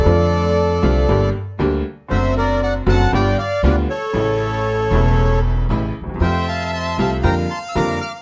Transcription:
<<
  \new Staff \with { instrumentName = "Bandoneon" } { \time 4/4 \key a \phrygian \tempo 4 = 117 << { d''2~ d''8 r4. | e''8 d''8 fis''8 a''8 g''8 f''8 d''8 cis''8~ | cis''2~ cis''8 r4. | g''8 a''8 c'''8 a''8 bes''8 c'''16. e'''32 d'''8 f'''8 | } \\ { a'2~ a'8 r4. | c''8 bes'8 d''8 fis''8 d''8 d''8 b'8 a'8~ | a'2~ a'8 r4. | c''8 f''8 a''8 f''8 g''8 a''8 bes''8 d'''8 | } >> }
  \new Staff \with { instrumentName = "Violin" } { \time 4/4 \key a \phrygian r1 | r1 | r1 | e''2 f''2 | }
  \new Staff \with { instrumentName = "String section" } { \time 4/4 \key a \phrygian <a d' f'>4. <a d' f'>8 <bes d' g'>8 r8 <bes d' g'>8 r8 | <c' d' fis'>4. <c' d' fis'>8 <b f' g'>8 r8 <b f' g'>8 r8 | <cis' e' a'>4. <cis' e' a'>4. <cis' e' a'>8 r8 | <c' f' a'>4. <c' f' a'>8 <d' g' bes'>8 r8 <d' g' bes'>8 r8 | }
  \new Staff \with { instrumentName = "Upright piano" } { \clef bass \time 4/4 \key a \phrygian <f, d f a c' f'>4. <c, c d a c' f'>8 <g,, g, d g bes g'>8 r8 <d, d g bes g'>8 r8 | <fis, d fis a c' fis'>4. <fis, d fis a c' fis'>8 <g,, g, d g b f'>8 r8 <d, d g b f'>8 r8 | <a,, a, cis e a e'>4. <e,, e, cis e a e'>4. <a,, a, cis e a e'>8 r32 d,32 ees,32 e,32 | <f, c f a f'>4. <c, c f a f'>8 <f, d f g bes f'>8 r8 <f, d f g bes f'>8 r8 | }
  \new Staff \with { instrumentName = "Upright bass" } { \clef bass \time 4/4 \key a \phrygian f,4~ f,16. r32 c,16. r32 g,,16. r8 r32 d,16. r8 r32 | fis,,4~ fis,,16. r32 fis,,16. r32 g,,16. r8 r32 d,16. r8 r32 | a,,4~ a,,16. r32 e,,4~ e,,16. r32 a,,16. r16 d,32 ees,32 e,32 | f,4~ f,16. r32 c,16. r32 f,16. r8 r32 f,16. r8 r32 | }
>>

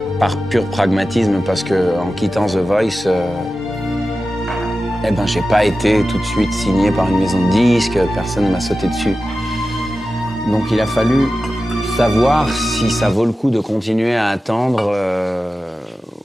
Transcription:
<<
  \new Staff \with { instrumentName = "Violin section" } { \time 4/4 \key g \minor \tempo 4 = 75 g''2. g''4 | \key bes \major f''8. bes''8. a''8 bes''4 c'''4 | bes''4. a''8 g''4 c'''4 | bes''8. d'''8. c'''8 d'''4 ees'''4 | }
  \new Staff \with { instrumentName = "Violin section" } { \time 4/4 \key g \minor bes'4 g'4. d''8 <bes' g''>4 | \key bes \major f''8. bes''8. a''8 bes''4 c'''4 | bes''4. a''8 g''4 c'''4 | bes''8. d'''8. c'''8 d'''4 ees'''4 | }
  \new Staff \with { instrumentName = "Viola section" } { \time 4/4 \key g \minor << { bes'2.~ bes'8. r16 | \key bes \major bes'2 f'2 | g'8 g'4. f'8 ees'8 ees'4~ | ees'4 ges'4 f'8 ees'8 ees'4 | } \\ { bes2.~ bes8. r16 | d'4 f'8 f'8 d'8 d'4. | ees'4 f'2. | ees'2 ges'4 ges'4 | } >> }
  \new Staff \with { instrumentName = "Harp" } { \time 4/4 \key g \minor \tuplet 3/2 { <g, d'>8 bes8 d'8 g'8 d'8 d8 bes8 d8 d'8 g'8 d'8 d8 } | \key bes \major <bes, bes d' f'>1 | <bes, bes ees' g'>1 | <bes, bes ees' ges'>1 | }
  \new Staff \with { instrumentName = "Cello section" } { \clef bass \time 4/4 \key g \minor g,2.~ g,8. r16 | \key bes \major bes,1~ | bes,1 | bes,1 | }
  \new Staff \with { instrumentName = "Double bass section" } { \clef bass \time 4/4 \key g \minor g,,2.~ g,,8. r16 | \key bes \major bes,,1~ | bes,,1 | bes,,1 | }
>>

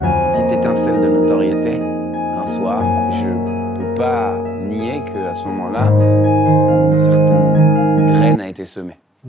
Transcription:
<<
  \new Staff \with { instrumentName = "Harp" } { \time 3/4 \key aes \major \tempo 4 = 66 << { aes''2. | aes''2.~ | aes''8 aes''2~ aes''8 | } \\ { \tuplet 3/2 { r8 ees''8 aes'8 bes'8 aes'8 ees''8 aes'8 aes''8 aes'8~ } | \tuplet 3/2 { aes'8 fes''8 aes'8 bes'8 aes'8 fes''8 aes'8 aes''8 aes'8 } | c''16 aes'8 c''16 f''16 c''16 aes'16 f''16 aes''16 f''16 aes''16 f''16 | } >> }
  \new Staff \with { instrumentName = "Harp" } { \clef bass \time 3/4 \key aes \major \tuplet 3/2 { f,8 bes8 ees'8~ } ees'4~ \tuplet 3/2 { ees'4 bes8 } | \tuplet 3/2 { ges,8 bes4~ } bes4~ \tuplet 3/2 { bes4 bes8 } | <aes,, aes,>16 aes8 ees8 aes8 aes16 ees8 aes8 | }
>>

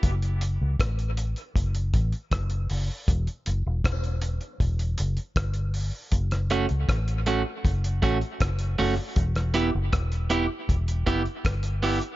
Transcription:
<<
  \new Staff \with { instrumentName = "Clean electric guitar" } { \time 4/4 \key fis \phrygian \tempo 4 = 79 r1 | r1 | r8 <a cis' fis'>8 r8 <a cis' fis'>8 r8 <a cis' fis'>8 r8 <a cis' fis'>8 | r8 <b e' g'>8 r8 <b e' g'>8 r8 <b e' g'>8 r8 <b e' g'>8 | }
  \new Staff \with { instrumentName = "Fingered electric bass" } { \clef bass \time 4/4 \key fis \phrygian fis,,8. cis,16 a,,8. r16 fis,,8 a,,16 r16 fis,,8 fis,,16 r16 | e,,16 r16 fis,,16 e,,16 e,,8. r16 e,,8 fis,,16 r16 g,,8. r16 | fis,,8. cis,16 a,,8. r16 fis,,8 a,,16 r16 fis,,8 fis,,16 r16 | e,,8. fis,,16 e,,8. r16 e,,8 r8 g,,8. r16 | }
  \new DrumStaff \with { instrumentName = "Drums" } \drummode { \time 4/4 <hh bd>16 hh16 hh8 <hh bd ss>16 hh16 hh16 hh16 <hh bd>16 hh16 <hh bd>16 hh16 <hh bd ss>16 hh16 hho8 | <hh bd>16 hh16 hh8 <hh bd ss>16 hh16 hh16 hh16 <hh bd>16 hh16 hh16 hh16 <hh bd ss>16 hh16 hho8 | <hh bd>16 <hh ss>16 hh16 hh16 <hh bd ss>16 hh16 hh8 <hh bd>16 hh16 <hh bd>16 hh16 <hh bd ss>16 hh16 hho8 | <hh bd>16 <hh ss>16 hh8 <hh bd ss>16 hh16 hh8 <hh bd>16 hh16 <hh bd>16 hh16 <hh bd ss>16 hh16 hho16 hh16 | }
>>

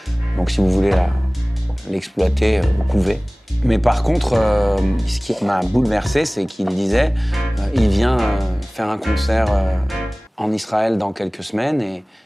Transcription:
<<
  \new Staff \with { instrumentName = "Clean electric guitar" } { \time 4/4 \key bes \minor \tempo 4 = 70 r1 | r1 | r8 <f bes des' f'>8 r8 <f bes des' f'>8 r8 <f bes des' f'>8 r8 <f bes des' f'>8 | }
  \new Staff \with { instrumentName = "Sub bass" } { \clef bass \time 4/4 \key bes \minor bes,,4 c,8 bes,,8 r8 des,8 c,8 aes,,16 r16 | bes,,4 bes,,8 bes,,8 r8 aes,,8 r4 | bes,,4 c,8 bes,,8 r8 des,8 c,8 aes,,16 r16 | }
  \new DrumStaff \with { instrumentName = "Drums" } \drummode { \time 4/4 hh8 hh16 hh16 <hh bd ss>8 hh16 hh16 hh8 hh16 hh16 <hh bd ss>8 hh16 hh16 | hh8 hh16 hh16 <hh bd ss>8 <hh ss>16 hh16 hh8 hh16 hh16 <hh bd ss>8 hh16 hh16 | hh8 hh16 hh16 <hh bd ss>8 hh16 hh16 hh8 hh16 hh16 <hh bd ss>8 hh16 hh16 | }
>>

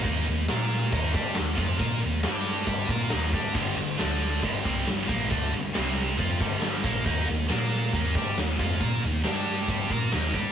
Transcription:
<<
  \new Staff \with { instrumentName = "Distorted electric guitar" } { \time 4/4 \key ees \lydian \tempo 4 = 137 <ees bes ees'>8 <ees bes>8 <bes f' bes'>4 <ees bes ees'>8 <g d' g'>8 <ees bes>8 <f c' f'>8 | <bes f' bes'>8 <ees bes>8 <g d' g'>4 <g d' g'>8 <bes f' bes'>8 <ees bes ees'>8 <g d' g'>8 | <g, d g>8 <g, d>8 <d a d'>4 <g, d g>8 <c g c'>8 <g, d>8 <bes, f bes>8 | <d a d'>8 <g, d>8 <c g c'>4 <f c' f'>8 <g, d g>4 <bes, f bes>8 |
<ees bes ees'>8 <ees bes>8 <bes f' bes'>4 <ees bes ees'>8 <g d' g'>8 <ees bes>8 <f c' f'>8 | <bes f' bes'>8 <ees bes>8 <g d' g'>4 <g d' g'>8 <bes f' bes'>8 <ees bes ees'>8 <g d' g'>8 | }
  \new Staff \with { instrumentName = "Fingered electric bass" } { \clef bass \time 4/4 \key ees \lydian ees,8 ees,8 bes,4 ees,8 g,8 ees,8 f,8 | bes,8 ees,8 g,4 g,8 bes,8 ees,8 g,8 | g,,8 g,,8 d,4 g,,8 c,8 g,,8 bes,,8 | d,8 g,,8 c,4 f,8 g,,4 bes,,8 |
ees,8 ees,8 bes,4 ees,8 g,8 ees,8 f,8 | bes,8 ees,8 g,4 g,8 bes,8 ees,8 g,8 | }
  \new DrumStaff \with { instrumentName = "Drums" } \drummode { \time 4/4 <hho bd>8 hho8 <hho sn>8 hho8 <hho bd>8 <hho bd>8 <hho sn>8 <hho bd>8 | <hho bd>8 hho8 <hho sn>8 hho8 <hho bd>8 <hho bd>8 <hho sn>8 <hho bd>8 | <cymc bd>8 hho8 <hho sn>8 hho8 <hho bd>8 <hho bd>8 <hho sn>8 <hho bd>8 | <hho bd>8 hho8 <hho sn>8 hho8 <hho bd>8 <hho bd>8 <hho sn>8 <hho bd>8 |
<hho bd>8 hho8 <hho sn>8 hho8 <hho bd>8 <hho bd>16 sn16 <hho sn>8 <hho bd>8 | <hho bd>8 hho8 <hho sn>8 hho8 <hho bd>8 <hho bd>8 <hho sn>8 <hho bd>8 | }
>>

